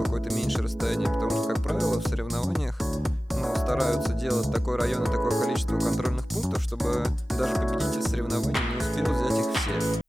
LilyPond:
<<
  \new Staff \with { instrumentName = "Tine electric piano" } { \time 4/4 \key a \major \tempo 4 = 120 <a cis' e' gis' b'>4. <a cis' e' gis' b'>8 <a cis' e' gis' b'>8 <a cis' e' gis' cis''>8 r16 <a cis' e' gis' b'>8 r16 | r4. <a d' e' fis' cis''>16 r8. <a d' e' fis' cis''>16 <a d' e' fis' cis''>16 <a d' e' fis' cis''>8 <a cis' e' gis' b'>8~ | <a cis' e' gis' b'>4. <a cis' e' gis' b'>8 <a cis' e' gis' b'>8 <a cis' e' gis' cis''>8 r16 <a cis' e' gis' b'>8 r16 | r4. <a d' e' fis' cis''>16 r8. <a d' e' fis' cis''>16 <a d' e' fis' cis''>16 <a d' e' fis' cis''>8 <a cis' e' gis' b'>8~ |
<a cis' e' gis' b'>4. <a cis' e' gis' b'>8 <a cis' e' gis' b'>8 <a cis' e' gis' cis''>8 r16 <a cis' e' gis' b'>8 r16 | }
  \new Staff \with { instrumentName = "Fingered electric bass" } { \clef bass \time 4/4 \key a \major a,,16 r16 a,16 cis,16 r8 a,,8 r8 a,16 r8 a,,8 r16 | d,16 r16 a,,16 fis,16 r8 d,8 r8 a,,16 r8 d,8 r16 | a,,16 r16 a,16 cis,16 r8 a,,8 r8 a,16 r8 a,,8 r16 | d,16 r16 a,,16 fis,16 r8 d,8 r4. d,16 r16 |
a,,16 r16 a,16 cis,16 r8 a,,8 r8 a,16 r8 a,,8 r16 | }
  \new DrumStaff \with { instrumentName = "Drums" } \drummode { \time 4/4 <hh bd>8 hho16 hh16 <hh bd>8 <hho bd>16 hh16 <hh bd>8 hho16 hh16 <hh bd>16 hh16 hho16 hh16 | <hh bd>8 hho16 hh16 <hh bd>8 <hho bd>16 hh16 <hh bd>8 <hho bd>16 hho16 <hh bd>16 hh16 hho16 hh16 | <hh bd>8 hho16 hh16 <hh bd>8 <hho bd>16 hh16 <hh bd>8 hho16 hh16 <hh bd>16 hh16 hho16 hh16 | <hh bd>16 hh16 hho16 hh16 <hh bd>16 hh16 <hho bd>16 hh16 <hh bd>16 hh16 <hho bd>16 hho16 <hh bd>16 hh16 hho16 hh16 |
<hh bd>8 hho16 hh16 <hc hh bd>8 <hho bd>16 hh16 <hh bd>8 hho16 hh16 <hc hh bd>16 hh16 hho16 hh16 | }
>>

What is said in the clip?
какое-то меньшее расстояние, потому что, как правило, в соревнованиях ну, стараются делать такой район и такое количество контрольных пунктов, чтобы даже победитель соревнований не успел взять их все.